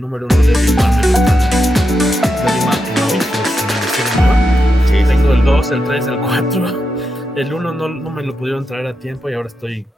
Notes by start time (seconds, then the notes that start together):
0.30 B1 F#3 B3 D4 F#4 A4 C#5 D5, kick, snare, closed hi-hat, ride, riser, shaker
0.43 shaker
0.55 B1 D4, cross-stick, open hi-hat, ride
0.67 F#3 B3 D4 A4, closed hi-hat, shaker
0.77 B1 B3 G5, kick, snare, closed hi-hat, ride, shaker
0.92 shaker
1.03 B1 F#4, open hi-hat, ride
1.14 F#3 B3 D4 B4 F#5, cross-stick, closed hi-hat, shaker
1.27 B1 D4, kick, snare, closed hi-hat, ride, shaker
1.40 snare, shaker
1.52 B1 F#3 B3 D4 B4, open hi-hat, ride
1.63 closed hi-hat, ride, shaker
1.76 B1 F#4, kick, snare, closed hi-hat, ride, shaker
1.88 F#3 B3 D4 A4, shaker
2.00 B1 D4, open hi-hat, ride
2.13 closed hi-hat, shaker
2.23 B1 E3 A3 C#4 E4 A4 E5, kick, snare, closed hi-hat, ride, shaker
2.37 shaker
2.47 B1 A4 A5, snare, open hi-hat, ride
2.60 E3 A3 C#4 A4, closed hi-hat, ride, shaker
2.72 B1 E4, kick, snare, closed hi-hat, ride, shaker
2.85 shaker
2.97 B1 C#4, snare, open hi-hat
3.09 E3 A3 C#4 B4, closed hi-hat, ride, shaker
3.20 B1 A4, kick, snare, closed hi-hat, ride, shaker
3.33 snare, shaker
3.45 B1 E3 A3 C#4 E4 B4, snare, open hi-hat, ride
3.58 snare, closed hi-hat, shaker
3.69 B1 C#4, kick, snare, closed hi-hat, ride, shaker
3.76 snare
3.82 E3 A3 C#4 A4, snare, ride, shaker
3.88 snare
3.93 B1 A4, snare, open hi-hat, ride
4.00 snare
4.06 snare, closed hi-hat, ride, shaker
4.12 snare
4.18 B1 B2 F#3 A3 B3 D4 A4 C#5 F#5, kick